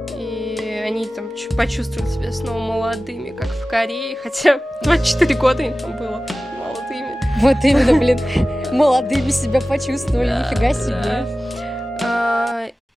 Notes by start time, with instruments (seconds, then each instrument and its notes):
Already playing: fingered electric bass A#1, tine electric piano A#3 C#4 G#4 A#4 D#5, soft synth lead C#5
0.08 closed hi-hat
0.12 soft synth lead A#4
0.57 soft synth lead A#4, cross-stick, closed hi-hat
1.03 closed hi-hat
1.51 fingered electric bass C#2, kick, closed hi-hat
1.98 fingered electric bass F#1, tine electric piano F#3 E4 A4 G#5, kick, closed hi-hat
2.03 soft synth lead A4, tine electric piano B4
2.46 closed hi-hat
2.93 closed hi-hat
3.38 soft synth lead C5
3.42 soft synth lead C#5, kick, snare
4.41 soft synth lead D#5
4.81 tine electric piano A#3 G#4, kick, closed hi-hat, crash
4.86 fingered electric bass A#1, tine electric piano C5 C#5
4.90 tine electric piano D#5
5.33 closed hi-hat
5.79 soft synth lead F5, closed hi-hat
6.28 soft synth lead G#5, snare, closed hi-hat
6.75 closed hi-hat
7.22 fingered electric bass C#2, kick, closed hi-hat
7.67 fingered electric bass F#1, tine electric piano F#3 E4, kick, closed hi-hat
7.72 tine electric piano G#4 A4, soft synth lead E5
7.76 tine electric piano B4
8.18 soft synth lead D#5, closed hi-hat
8.65 closed hi-hat
9.13 fingered electric bass F#1, soft synth lead C#5, snare, closed hi-hat
9.61 closed hi-hat
10.08 fingered electric bass B1, kick, closed hi-hat
10.12 soft synth lead D#5
10.53 tine electric piano A#3 G#4, kick, closed hi-hat
10.57 fingered electric bass A#1, tine electric piano C5 C#5
10.61 tine electric piano D#5
11.04 closed hi-hat
11.51 closed hi-hat
11.56 soft synth lead F5
11.99 snare, closed hi-hat
12.04 soft synth lead G#5
12.47 closed hi-hat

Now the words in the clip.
И они там почувствовали себя снова молодыми, как в Корее, хотя 24 года им там было молодыми. Вот именно, блин, молодыми себя почувствовали, нифига себе. А,